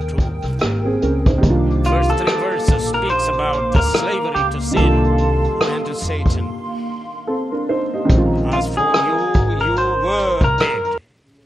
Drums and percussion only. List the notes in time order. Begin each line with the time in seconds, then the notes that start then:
0.00 closed hi-hat
0.18 kick, closed hi-hat
0.42 cross-stick, closed hi-hat
0.59 cross-stick, closed hi-hat
1.02 closed hi-hat
1.26 kick, closed hi-hat
1.43 kick, closed hi-hat
1.70 closed hi-hat
1.84 closed hi-hat
2.11 closed hi-hat
2.27 cross-stick, closed hi-hat
2.51 closed hi-hat
2.67 kick, closed hi-hat
2.93 closed hi-hat
3.09 closed hi-hat
3.33 closed hi-hat
3.53 closed hi-hat
3.75 kick, closed hi-hat
3.92 cross-stick, closed hi-hat
4.36 closed hi-hat
4.60 closed hi-hat
4.76 closed hi-hat
5.04 closed hi-hat
5.18 closed hi-hat
5.44 closed hi-hat
5.61 cross-stick, closed hi-hat
5.84 closed hi-hat
6.00 closed hi-hat
6.26 kick, closed hi-hat
8.09 kick, closed hi-hat
8.37 closed hi-hat
8.51 closed hi-hat
8.78 closed hi-hat
8.94 cross-stick, closed hi-hat
9.18 closed hi-hat
9.34 kick, closed hi-hat
9.60 closed hi-hat
9.76 closed hi-hat
10.19 closed hi-hat
10.41 kick, closed hi-hat
10.58 cross-stick, closed hi-hat
10.85 closed hi-hat